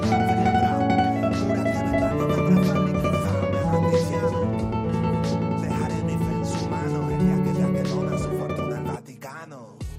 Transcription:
\new Staff \with { instrumentName = "Nylon-string guitar" } { \time 6/8 \key d \major \tempo 4. = 54 << { r32 fis''32 fis''32 fis''32 r32 fis''32 fis''32 fis''32 r32 fis''32 fis''32 fis''32 r32 e''32 e''32 e''32 r32 e''32 e''32 e''32 r32 e''32 e''32 e''32 | r32 d''32 d''32 d''32 r32 d''32 d''32 d''32 r32 d''32 d''32 d''32 r32 cis''32 cis''32 cis''32 r32 b'32 b'32 b'32 r32 b'32 b'32 b'32 | r32 a'32 a'32 a'32 r32 a'32 a'32 a'32 r32 a'32 a'32 a'32 r32 a'32 a'32 a'32 r32 a'32 a'32 a'32 r32 a'32 a'32 a'32 | r32 a'32 a'32 a'32 r32 a'32 a'32 a'32 r32 cis''32 cis''32 cis''32 r32 d''32 d''32 d''32 r32 d''32 d''32 d''32 r32 a'32 a'32 a'32 | } \\ { a,8 g8 cis'4 g8 cis'8 | d8 fis8 d'8 g,8 e8 d'8 | a,8 e8 cis'4 e8 cis'8 | d8 fis8 fis8 fis'8 fis'8 fis'8 | } >> }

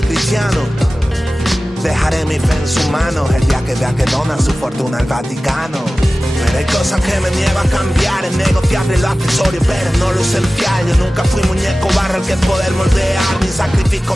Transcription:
<<
  \new Staff \with { instrumentName = "Soft synth lead" } { \time 4/4 \key c \phrygian \tempo 4 = 121 g'2. f'8 g'8~ | g'4. bes'8 c''8 g'4 f'8 | ees'2.~ ees'8 r8 | g'8 g'8 ees''8 c''2 c''8~ |
c''8 r8 bes'8 aes'8 g'4. r8 | f'8 f'8 des''8 c''2 ees''8~ | ees''8 r8 des''8 c''8 bes'4. r8 | }
  \new Staff \with { instrumentName = "Synth arpeggio sound" } { \time 4/4 \key c \phrygian f16 r16 c''16 c'16 bes16 r16 c'16 bes16 bes16 r16 c''16 c'16 f16 r16 c'16 bes16 | ees16 r16 g'16 bes16 g16 r16 bes16 g16 g16 r16 g'16 bes16 ees16 r16 bes16 g16 | ees16 r16 g'16 bes16 g16 r16 bes16 g16 g16 r16 g'16 bes16 ees16 r16 bes16 g16 | ees16 r16 c''16 c'16 g16 r16 c'16 g16 g16 r16 c''16 c'16 ees16 r16 c'16 g16 |
ees16 r16 c''16 c'16 g16 r16 c'16 g16 g16 r16 c''16 c'16 ees16 r16 c'16 g16 | f16 r16 bes'16 c'16 bes16 r16 c'16 bes16 bes16 r16 bes'16 c'16 f16 r16 c'16 bes16 | f16 r16 bes'16 c'16 bes16 r16 c'16 bes16 bes16 r16 bes'16 c'16 f16 r16 c'16 bes16 | }
  \new Staff \with { instrumentName = "Analog synth bass" } { \clef bass \time 4/4 \key c \phrygian bes,,8 bes,16 bes,16 bes,,16 r16 bes,16 bes,16 bes,,8 bes,16 bes,16 bes,,8 bes,16 bes,16 | c,8 c16 c16 c,16 r16 c16 c16 c,8 c16 c16 c,8 c16 c16 | c,8 c16 c16 c,16 r16 c16 c16 c,8 c16 c16 c,16 r16 c16 c16 | c,8 c16 c16 c,16 r16 c16 c16 c,8 c16 c16 c,8 c16 c16 |
c,8 c16 c16 c,16 r16 c16 c16 c,8 c16 c16 c,8 c16 c16 | bes,,8 bes,16 bes,16 bes,,16 r16 bes,16 bes,16 bes,,8 bes,16 bes,16 bes,,8 bes,16 bes,16 | bes,,8 bes,16 bes,16 bes,,16 r16 bes,16 bes,16 bes,,8 bes,16 bes,16 bes,,8 bes,16 bes,16 | }
  \new DrumStaff \with { instrumentName = "Drums" } \drummode { \time 4/4 <hh bd>16 hh16 hh16 hh16 <hc hh bd sn>16 hh16 hh16 hh16 <hh bd>16 hh16 hh16 <hh sn>16 <hc hh bd sn>8 hh16 hh16 | <hh bd>16 hh16 hh16 hh16 <hc hh bd sn>16 hh16 hh16 hh16 <hh bd>16 hh16 hh16 hh16 <hc hh bd sn>8 hh16 hh16 | <hh bd>16 hh16 hh16 hh16 <hc hh bd sn>16 hh16 hh16 hh16 <hh bd>16 hh16 hh16 <hh sn>16 <hc hh bd sn>16 sn16 <hh sn>16 <hh sn>16 | <cymc hh bd>16 hh16 hho16 hh16 <hc hh bd sn>16 hh16 hho16 hh16 <hh bd>16 hh16 hho16 hh16 <hc hh bd sn>8 hho16 hh16 |
<hh bd>16 hh16 hho16 hh16 <hc hh bd sn>16 hh16 hho16 hh16 <hh bd>16 hh16 hho16 <hh sn>16 <hc hh bd sn>8 hho16 hh16 | <hh bd>16 hh16 hho16 hh16 <hc hh bd sn>16 hh16 hho16 hh16 <hh bd>16 hh16 hho16 hh16 <hc hh bd sn>8 hho16 hh16 | <hh bd>16 hh16 hho16 hh16 <hc hh bd sn>16 hh16 hho16 hh16 <hh bd>16 hh16 hho16 <hh sn>16 <hc hh bd sn>16 hh16 hho16 hh16 | }
>>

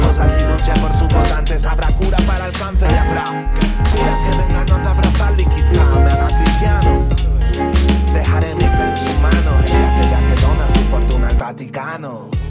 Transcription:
<<
  \new Staff \with { instrumentName = "Flute" } { \time 4/4 \key f \minor \tempo 4 = 84 r16 ees''8 g''4 r2 r16 | aes''8. r8. bes''8. r4. r16 | r16 f''8 aes''4 r2 r16 | g''8. r8. aes''8. r4. r16 | }
  \new Staff \with { instrumentName = "Violin section" } { \time 4/4 \key f \minor r1 | r1 | r1 | <c' f' f''>1 | }
  \new Staff \with { instrumentName = "Upright piano" } { \time 4/4 \key f \minor <d bes c' g'>4. <d bes c' f'>8 r2 | <ees bes c' aes'>4. <ees bes c' aes'>2~ <ees bes c' aes'>8 | <f aes des' bes'>4. <f aes des' aes'>8 r8 <f aes des' aes'>4. | <f aes c' g'>4. <f g aes c'>2~ <f g aes c'>8 | }
  \new Staff \with { instrumentName = "Sub bass" } { \clef bass \time 4/4 \key f \minor bes,,8. f,,4.~ f,,16 f,,8 bes,,16 r8 bes,,16 | aes,,16 r8 ees,,4.~ ees,,16 c,4~ c,16 des,16~ | des,8. aes,,4.~ aes,,16 r16 des,8. f,16 r16 | f,,16 r8 c,4.~ c,16 aes,,4~ aes,,16 bes,,16 | }
  \new DrumStaff \with { instrumentName = "Drums" } \drummode { \time 4/4 <hh bd>16 bd16 hh16 hh16 <hh sn>16 bd16 <hh bd>8 hh8 hh16 sn16 <hh sn>16 hh16 hh8 | <hh bd>8 hh8 <hh sn>16 bd16 hho8 hh8 <hh bd>8 <hh sn>8 hh16 hh16 | <hh bd>16 bd16 hh16 hh16 <hh sn>16 bd16 <hh bd>8 hh8 hh16 sn16 <hh sn>16 hh16 hh8 | <hh bd>8 hh8 <hh sn>16 bd16 hho8 hh8 <hh bd>8 <hh sn>8 hh16 hh16 | }
>>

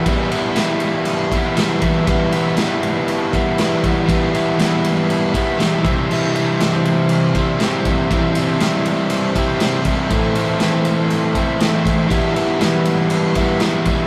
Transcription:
<<
  \new Staff \with { instrumentName = "Transistor combo organ" } { \time 4/4 \key e \minor \tempo 4 = 120 << { r1 | r1 | r2 r8 b''8 g''8 e''8 | r1 |
r1 | r1 | r1 | } \\ { <e' g' b'>1 | <e' g' b'>1~ | <e' g' b'>2.~ <e' g' b'>8 <e' g' c''>8~ | <e' g' c''>1~ |
<e' g' c''>2.~ <e' g' c''>8 r8 | <e' a' c''>1 | <e' g' b'>1 | } >> }
  \new Staff \with { instrumentName = "Overdriven electric guitar" } { \time 4/4 \key e \minor <e g b e'>8 <g b e'>8 <e g b e'>4. <g b e'>8 <e g b e'>8 <g b e'>8 | <e g b e'>8 <g b e'>8 <e g b e'>4. <g b e'>8 <e g b e'>8 <g b e'>8 | <e g b e'>8 <g b e'>8 <e g b e'>4. <g b e'>8 <e g b e'>8 <c e g c' e'>8 | <c e g c' e'>8 <g c' e'>8 <e g c' e'>4. <g c' e'>8 <c e g c' e'>8 <g c' e'>8 |
<c e g c' e'>8 <g c' e'>8 <e g c' e'>4. <g c' e'>8 <c e g c' e'>8 <g c' e'>8 | <a, e a c' e'>8 <a c' e'>8 <e a c' e'>4. <a c' e'>8 <a, e a c' e'>8 <a c' e'>8 | <e g b e'>8 <g b e'>8 <e g b e'>4. <g b e'>8 <e g b e'>8 <g b e'>8 | }
  \new DrumStaff \with { instrumentName = "Drums" } \drummode { \time 4/4 <bd cymr>8 cymr8 <cymr sn>8 cymr8 cymr8 <bd cymr>8 <cymr sn>8 <bd cymr>8 | <bd cymr>8 cymr8 <cymr sn>8 cymr8 cymr8 <bd cymr>8 <cymr sn>8 <bd cymr>8 | <bd cymr>8 cymr8 <cymr sn>8 cymr8 cymr8 <bd cymr>8 <cymr sn>8 <bd cymr>8 | cymc8 cymr8 <cymr sn>8 cymr8 cymr8 <bd cymr>8 <cymr sn>8 <bd cymr>8 |
<bd cymr>8 cymr8 <cymr sn>8 cymr8 cymr8 <bd cymr>8 <cymr sn>8 <bd cymr>8 | <bd cymr>8 cymr8 <cymr sn>8 cymr8 cymr8 <bd cymr>8 <cymr sn>8 <bd cymr>8 | <bd cymr>8 cymr8 <cymr sn>8 cymr8 cymr8 <bd cymr>8 <cymr sn>8 <bd cymr>8 | }
>>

